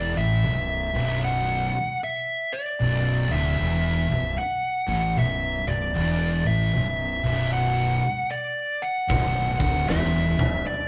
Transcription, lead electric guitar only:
Already playing: D5
0.17 E5
1.24 F#5
2.04 E5
2.53 D5
3.31 E5
4.38 F#5
5.19 E5
5.68 D5
6.47 E5
7.53 F#5
8.31 D5
8.82 F#5
9.61 F#5
9.89 E5
10.67 D5

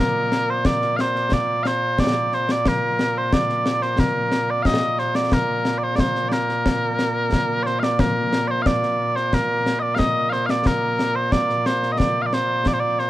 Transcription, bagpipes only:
Already playing: A#2 A#3
0.00 A#4
0.50 C5
0.66 D5
0.96 F5
1.01 C5
1.33 D5
1.63 C5 F5
2.00 D5
2.34 C5
2.52 D5
2.68 A#4
3.18 C5
3.33 D5
3.82 C5
3.99 A#4
4.50 D5
4.63 D#5 F5
4.99 C5
5.15 D5
5.33 A#4
5.78 D5
5.84 C5
5.96 D5
6.00 C5
6.29 A#4 D5
7.63 C5 D5
7.79 D5 F5
8.00 A#4
8.48 C5 D5
8.62 F5
8.67 D5
9.16 C5
9.34 A#4
9.79 D5 D#5
9.95 D#5 F5
10.29 C5 F5
10.46 F5
10.50 D5
10.67 A#4
11.15 C5
11.32 D5
11.66 C5
11.92 D#5
11.98 D5
12.22 F5
12.26 D5
12.34 C5
12.67 D5
12.74 C5
12.80 D5
13.00 C5

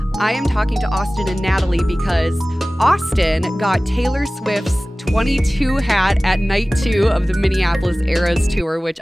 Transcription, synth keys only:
Already playing: C#3 F#3 D#4 A#4
0.11 B2 G#3 D#4
0.17 A#4
1.16 B2 G#3 D#4 A#4
1.76 B2 E3 D#4
1.81 G#4
2.80 B2 E3 D#4 G#4
3.40 B2 F#3 D#4
3.46 G#4
4.45 B2 F#3 D#4 G#4
5.05 C#3 F#3 D#4
5.10 A#4
6.69 B2 G#3 D#4
6.74 A#4
7.74 B2 G#3 D#4 A#4
8.33 B2 E3 D#4
8.39 G#4

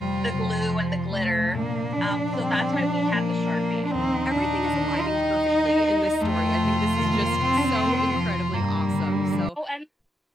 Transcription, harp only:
Already playing: F2 C3
0.34 C3
1.54 A#2
1.97 F3
2.37 G3
2.78 F3
3.94 D#2
4.34 A#2
4.72 D#3
5.09 G3
6.23 F2
6.62 C3
7.00 D#3
7.38 C3
8.53 G2
8.93 D3
9.33 F3

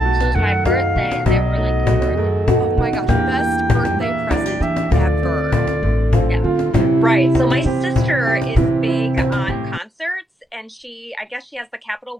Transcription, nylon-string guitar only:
Already playing: B2 D#4 F#4
0.05 A3
0.36 D#3
0.66 F#4
0.97 D#4
1.27 B2 F#4
1.58 D#4
1.88 A3
2.17 D#3
2.49 F#4
2.79 D#4
3.09 E2 E3 G3 D4 G4
3.39 D4
3.70 G3
4.00 E3
4.30 E4
4.46 G4
4.61 D4
4.90 D2 F4
5.23 C4
5.52 A3
5.83 D3
6.14 F4
6.44 C4
6.74 C3 E3 G3 C4
7.66 E3
7.97 C4
8.28 E4
8.57 C3 E4
9.49 A2

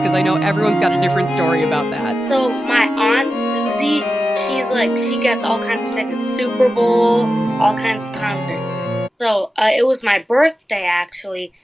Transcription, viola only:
Already playing: D#4
0.59 C#4
0.94 F4
1.10 G#4
1.27 C4
1.62 G#3
1.97 A#3
2.31 C4
2.65 C#4
3.34 A#3
3.68 G#3
4.02 G3
4.72 A#3
5.41 G#3
5.76 C4
6.09 A#3
6.43 G#3
6.78 A3
7.47 C4
8.15 F3

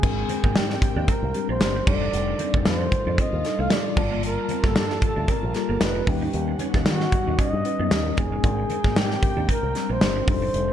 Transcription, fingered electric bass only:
0.03 G#1
0.44 G#1
0.56 G#2
0.96 D#2
1.23 C2
1.49 A#1
1.60 G1
1.87 F1
2.13 F1
2.54 F1
2.66 F2
3.07 F2
3.33 D#2
3.59 C2
3.97 G1
4.64 G1
4.76 G2
5.17 D2
5.43 A#1
5.69 G1
5.81 F1
6.08 D#2
6.34 D#2
6.74 D#2
6.87 D#3
7.27 D#2
7.53 G2
7.79 F#2
7.91 D#2
8.18 F1
8.44 G#1
8.84 G#1
8.96 G#2
9.36 D#2
9.63 C2
9.90 A#1
10.02 G1
10.28 F1
10.54 F1

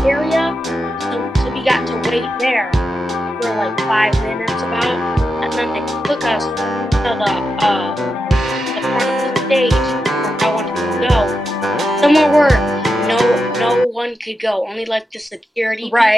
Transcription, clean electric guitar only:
Already playing: C3 B3 E4 G4
0.13 E4
0.30 G4
0.47 E4
0.65 B3
0.82 G4
0.99 B3
1.17 E4
1.34 C3
1.51 E4
1.69 G4
1.87 E4
2.04 B3
2.22 G4
2.39 B3
2.56 E4
2.74 F3
2.91 E4
3.09 G4
3.26 E4
3.44 A3
3.60 G4
3.78 A3
3.96 E4
4.13 F3
4.31 E4
4.48 G4
4.65 E4
4.82 A3
5.00 G4
5.17 D#3
5.34 C4
5.52 D#3
5.70 C4
5.88 G4
6.05 C4
6.22 A#3
6.40 G4
6.57 A#3
6.74 C4
6.92 G2
7.10 C4
7.27 D4
7.45 C4
7.62 F3
7.79 D4
7.96 F3
8.14 C4
8.31 C3
8.49 B3
8.66 E4
8.83 G3
9.00 E4
9.18 B3
9.36 G3
9.53 B3
9.70 C3
9.87 B3
10.05 E4
10.23 G3
10.40 E4
10.58 B3
10.75 G3
10.93 B3
11.10 G2
11.28 B3
11.45 D4
11.63 F3
11.80 D4
11.97 B3
12.15 F3
12.32 B3
12.50 G2
12.67 B3
12.84 D4
13.02 F3
13.19 D4
13.37 B3
13.54 F3
13.71 B3

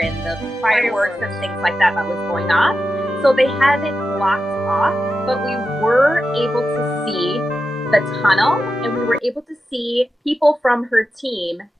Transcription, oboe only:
1.20 G4
1.57 B4
1.96 B4
2.33 C5
2.70 D5
3.08 C5
3.45 B4
4.00 E5
4.18 D5
5.11 E5
5.30 G5
5.66 F#5
6.22 E5
6.41 D5
6.77 F#5
7.13 D5
7.50 C5
7.86 B4
8.41 A4
8.61 G4
8.96 B4

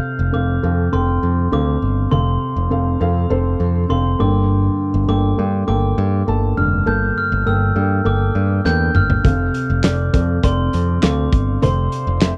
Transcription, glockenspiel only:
Already playing: F6
0.34 D6
0.93 C6
1.53 D6
2.11 C6
3.90 C6
4.20 D6
5.09 D6
5.68 D6
6.57 F6
6.87 G6
7.18 F6
7.47 E6
8.06 D6
8.66 G6
8.96 F6
9.85 D6
10.44 C6
11.03 D6
11.63 C6

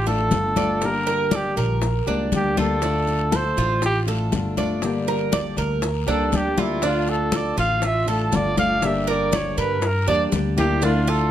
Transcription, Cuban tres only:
0.07 A4
0.57 D5
1.07 A#4
1.32 D5
1.57 A#4
2.08 D4
2.57 F4
2.82 D4
3.33 A4
3.58 F4
4.08 A4
4.58 D5
5.08 A#4
5.33 D5
5.58 A#4
6.08 D4
6.58 F4
6.83 D4
7.33 A4
7.58 F4
8.08 A4
8.58 D5
9.07 A#4
9.32 D5
9.58 A#4
10.08 D4
10.58 F4
10.82 D4
11.08 F4

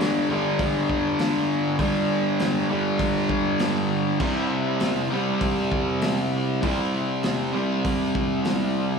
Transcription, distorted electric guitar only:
Already playing: G2 D3 G3
0.30 G2 D3 G3
1.79 G2 D3 G3
2.69 G2 D3 G3
4.19 C3 G3 C4
5.11 C3 G3 C4
6.62 C3 G3 C4
7.53 C3 G3 C4

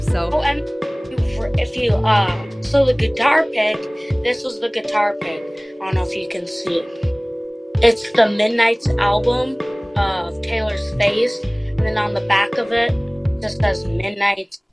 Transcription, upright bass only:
0.08 A1
1.04 muted upright bass stroke
1.18 F#1
1.77 A1
1.90 A2
2.28 A2
2.65 A1
8.86 B1
9.83 muted upright bass stroke
9.97 D2
10.92 B1
11.44 G#1
11.79 A1
12.75 muted upright bass stroke
12.89 F#1
13.85 A1

